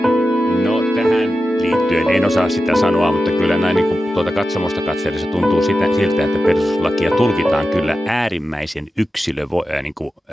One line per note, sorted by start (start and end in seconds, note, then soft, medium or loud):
0.00 8.08 A3 medium
0.00 2.00 B3 medium
0.00 2.02 C#4 medium
0.00 2.69 C#5 medium
0.00 2.69 E5 medium
0.00 2.69 G#5 medium
0.04 2.03 E4 medium
0.04 1.01 B4 loud
0.08 2.04 A4 medium
1.05 1.68 A4 medium
1.72 2.03 B4 medium
2.03 2.72 B3 soft
2.03 2.73 C#4 soft
2.03 2.74 E4 soft
2.03 2.37 C#5 medium
2.08 2.75 G#4 medium
2.69 5.37 A3 medium
2.69 5.38 D4 medium
2.73 8.09 D4 medium
2.73 5.40 G4 medium
2.73 3.71 B4 loud
2.73 8.09 G5 medium
2.73 8.09 A5 medium
2.78 5.41 A4 medium
3.75 4.27 A4 medium
5.40 8.07 A3 medium
5.40 8.09 D4 medium
5.40 6.40 B4 medium
5.46 8.09 G4 medium
5.46 8.09 B4 medium
6.44 7.08 A4 medium
7.11 7.42 B4 medium
7.45 7.76 C#5 medium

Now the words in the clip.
No tähän liittyen en osaa sitä sanoa, mutta kyllä näin niin kuin tuota katsomosta katsellessa tuntuu sitä, siltä, että perustuslakia tulkitaan kyllä äärimmäisen yksilövoimallisesti, niin kuin,